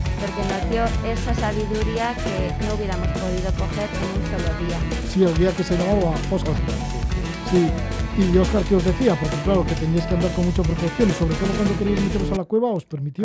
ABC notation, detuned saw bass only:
X:1
M:4/4
L:1/16
Q:"Swing 16ths" 1/4=136
K:Emix
V:1 name="Detuned saw bass" clef=bass
F,,, z2 F,,, z2 F,,,3 F,,,2 C,,2 F,,,3 | E,,, z2 E,,, z2 E,,,3 E,,,2 B,,,2 E,,,3 | E,,, z2 E,,, z2 E,,,3 E,,,2 B,,,2 E,,, z2 | F,,, z2 F,,, z2 F,,,3 F,,,2 C,,2 F,,,3 |
F,,, z2 F,,, z2 F,,,3 F,,,2 C,,2 F,,,3 | E,,, z2 E,,, z2 E,,,3 E,,,2 B,,,2 E,,,3 | E,,, z2 E,,, z2 E,,,3 B,,,2 D,,,2 E,,,3 |]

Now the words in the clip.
porque nos dio esa sabiduría que no hubiéramos podido coger en un solo día. Sí, el guía que se llamaba Oscar. Oscar, sí, sí, sí. Sí, y Oscar, ¿qué os decía? Porque claro, que teníais que andar con mucha precaución y sobre todo cuando queríais meteros a la cueva, ¿os permitió?